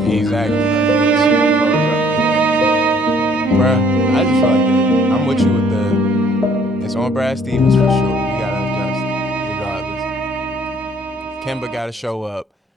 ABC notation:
X:1
M:4/4
L:1/8
Q:1/4=60
K:Cm
V:1 name="Cello"
z D3 E4 | C4 B,3 z | E8 |]
V:2 name="Felt piano"
A,, B, c B, E, B, c B, | G,, B, e B, G,, G, e B, | [C,,C,G,Gdg]8 |]